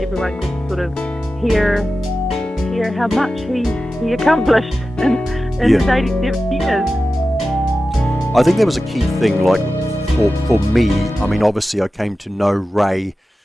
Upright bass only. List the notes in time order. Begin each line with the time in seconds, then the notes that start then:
Already playing: F#1
0.15 C#2
0.42 C#2
0.95 C#2
1.50 F#1
2.30 F#2
2.57 F#2
3.11 F#2
3.64 E1
4.45 B1
4.72 B1
5.26 E1
5.79 F#1
6.60 C#2
6.86 C#2
7.40 C2
7.93 B1
8.74 F#2
9.01 F#2
9.54 B1
10.08 C#2
10.89 G#1
11.16 G#1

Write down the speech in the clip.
everyone could sort of hear hear how much he he accomplished in in yeah. his 87 years. I think there was a key thing. Like for, for me, I mean, obviously, I came to know Ray